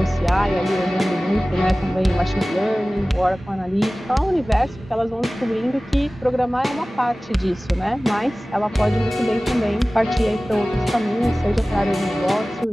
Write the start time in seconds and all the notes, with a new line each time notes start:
Already playing: E1 E3 G3 D4 F#4
0.28 E3 G3 D4 F#4, kick
0.65 snare
1.00 cross-stick, snare
1.35 F#1
1.53 E3 G3 D4 F#4
1.70 kick
2.04 G1 E3 G3 D4 F#4, kick
2.41 cross-stick, snare
2.97 F#1
3.11 kick
3.82 cross-stick, snare
4.17 kick
4.52 kick
5.24 cross-stick, snare
5.93 kick
6.65 cross-stick, snare
7.34 kick
7.70 kick
8.06 cross-stick, snare
8.74 G#1 B2 G#3 A#3 F#4, kick, closed hi-hat
9.11 closed hi-hat, shaker
9.46 D#2, cross-stick, snare, closed hi-hat, tambourine
9.80 kick, shaker
10.02 B2 G#3 A#3 F#4
10.17 kick, closed hi-hat
10.51 B2 G#3 A#3 F#4, shaker
10.73 B1
10.87 cross-stick, snare, closed hi-hat, tambourine
11.20 E1 E3 G3 D4 F#4, shaker
11.58 E3 G3 D4 F#4, kick, closed hi-hat
11.94 closed hi-hat, shaker
12.28 cross-stick, snare, closed hi-hat